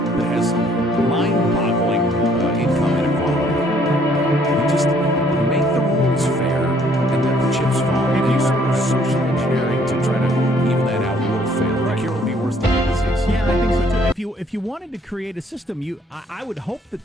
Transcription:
Already playing: A#2 F3 D4 F4 A#4 C5 D5
0.15 D4
0.36 F4
0.56 A#3
0.77 A#4
0.98 A#3 G4
1.19 D4
1.40 A#4
1.60 A#3
1.81 A#4
2.23 A#3
2.44 D4
2.64 D3 F3 C4 E4 A4 C5 D5
2.86 F3
3.07 D4
3.27 D3
3.48 F3
3.69 A3
3.90 D3
4.11 D4
4.32 D3
4.52 F3
4.74 D4
4.94 D3
5.15 D4
5.58 D3 E5
5.78 F3
5.98 C3 G3 E4 G4 C5
6.20 E3
6.40 C4
6.61 C3
6.82 E3
7.03 G3
7.23 C3
7.45 C4
7.65 C3
7.86 E3
8.07 C4 C5
8.28 C3
8.49 C4
8.91 C3
9.12 E3
9.32 F3 A3 F4 A4
9.53 A3
9.74 F4
9.94 F3
10.16 A3
10.36 C4
10.57 F3
10.78 F4
10.98 A2 G3 A3 C4 E4 G4 C5
11.19 C4
11.40 G4
11.61 A3
11.81 G4
12.23 A3
12.44 C4
12.64 F1 F2 F3 C4 F4 A4 C5 F5, taiko
12.85 F2 F3 C4 A4 C5
13.05 F2 F3 C4 F4 A4
13.26 F2 F3 A3 C4 A4 C5
13.46 F2 F3 C4 F4
13.68 F2 F3 C4 A4 C5
13.90 E5

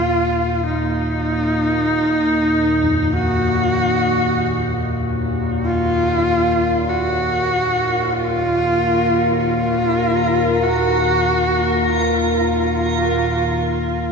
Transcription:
Already playing: D#2 A#2 F4
0.66 D#4
2.84 F2
3.13 F#4
5.65 F4 A#4
6.89 F#4
8.12 F4
9.38 F4
10.63 F#4
11.89 F4

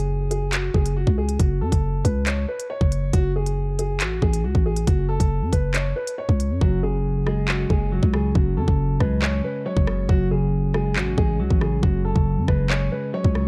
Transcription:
Already playing: F#1 G#4
0.31 G#4, closed hi-hat
0.52 F#4, clap, closed hi-hat
0.74 F#1 G#4, kick
0.86 closed hi-hat
0.96 F#4
1.07 C#2, kick
1.18 G#4
1.29 closed hi-hat
1.40 F#1 F#4, kick, closed hi-hat
1.61 F#2 A4
1.72 F#1, kick, closed hi-hat
2.05 C#2 B4, kick, closed hi-hat
2.27 C#5, clap, closed hi-hat
2.48 B4
2.60 closed hi-hat
2.70 C#5
2.81 F#1, kick
2.92 closed hi-hat
3.13 F#1 F#4, kick, closed hi-hat
3.36 G#4
3.46 closed hi-hat
3.79 G#4, closed hi-hat
4.00 A1 F#4, clap, closed hi-hat
4.22 A1 G#4, kick
4.33 closed hi-hat
4.44 C#2 F#4
4.55 A1, kick
4.66 G#4
4.76 closed hi-hat
4.87 F#1 F#4, kick, closed hi-hat
5.09 A4
5.20 F#1, kick, closed hi-hat
5.42 F#2
5.52 F#1 B4, kick, closed hi-hat
5.74 C#5, clap, closed hi-hat
5.96 B4
6.07 closed hi-hat
6.18 C#5
6.29 C#2, kick
6.40 closed hi-hat
6.50 F#2
6.61 F#1 F#2 F#4, kick
6.83 C#3 G#4
7.26 G#3 G#4, cross-stick
7.48 C#4 F#4, clap
7.70 F#1 G#3 G#4, kick
7.92 F#3 F#4
8.03 C#2, kick
8.14 C#3 G#4, cross-stick
8.35 F#1 F#2 F#4, kick
8.57 F#2 C#3 A4
8.68 F#1, kick
9.00 C#2 G#3 B4, kick, cross-stick
9.22 C#4 C#5, clap
9.44 G#3 B4
9.66 F#3 C#5
9.77 F#1, kick
9.87 C#3, cross-stick
10.09 F#1 F#2 F#4, kick
10.31 C#3 G#4
10.74 G#3 G#4, cross-stick
10.96 A1 C#4 F#4, clap
11.18 A1 G#3 G#4, kick
11.39 C#2 F#3 F#4
11.50 A1, kick
11.61 C#3 G#4, cross-stick
11.82 F#1 F#2 F#4, kick
12.05 C#3 A4
12.16 F#1, kick
12.37 F#2
12.48 F#1 G#3 B4, kick, cross-stick
12.70 C#4 C#5, clap
12.92 G#3 B4
13.13 F#3 C#5
13.24 C#2, kick
13.35 C#3, cross-stick

